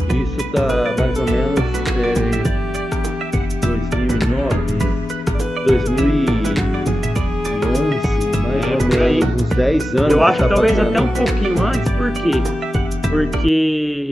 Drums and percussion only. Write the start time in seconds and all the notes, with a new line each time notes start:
0.10 kick, low conga, shaker
0.39 shaker
0.57 kick, cross-stick, shaker
0.69 high bongo, shaker
0.98 kick, cross-stick, shaker
1.15 shaker
1.27 kick, low conga, shaker
1.56 cross-stick, high bongo, shaker
1.74 low bongo, shaker
1.86 kick, clap, high bongo, shaker
2.15 low bongo, low conga, shaker
2.33 mid tom, shaker
2.45 kick, low conga, shaker
2.74 shaker
2.92 kick, cross-stick, shaker
3.04 high bongo, shaker
3.33 kick, shaker
3.50 shaker
3.62 low conga, shaker
3.92 kick, cross-stick, high bongo, shaker
4.09 low bongo, shaker
4.22 kick, cross-stick, clap, high bongo, shaker
4.51 cross-stick, low bongo, low conga, shaker
4.68 mid tom, shaker
4.80 kick, low conga, shaker
5.09 shaker
5.27 kick, cross-stick, shaker
5.40 high bongo, shaker
5.68 kick, cross-stick, shaker
5.86 shaker
5.98 kick, low conga, shaker
6.27 cross-stick, high bongo, shaker
6.44 low bongo, shaker
6.57 kick, clap, high bongo, shaker
6.86 low bongo, low conga, shaker
7.03 mid tom, shaker
7.16 kick, low conga, shaker
7.45 low bongo, shaker
7.62 kick, cross-stick, low bongo, shaker
7.75 high bongo, shaker
8.03 kick, shaker
8.21 shaker
8.33 low conga, shaker
8.62 cross-stick, high bongo, shaker
8.80 low bongo, shaker
8.92 kick, cross-stick, clap, high bongo, shaker
9.21 cross-stick, low bongo, low conga, shaker
9.39 mid tom, high bongo, shaker
9.51 kick, low conga, shaker
9.80 shaker
9.98 kick, cross-stick, shaker
10.10 high bongo, shaker
10.39 kick, cross-stick, shaker
10.56 shaker
10.68 kick, low conga, shaker
10.97 cross-stick, high bongo, shaker
11.15 low bongo, shaker
11.28 kick, clap, high bongo, shaker
11.56 low bongo, low conga, shaker
11.74 mid tom, shaker
11.86 kick, low conga, shaker
12.15 shaker
12.33 kick, cross-stick, shaker
12.45 high bongo, shaker
12.74 kick, shaker
12.91 shaker
13.04 low conga, shaker
13.33 kick, cross-stick, high bongo, shaker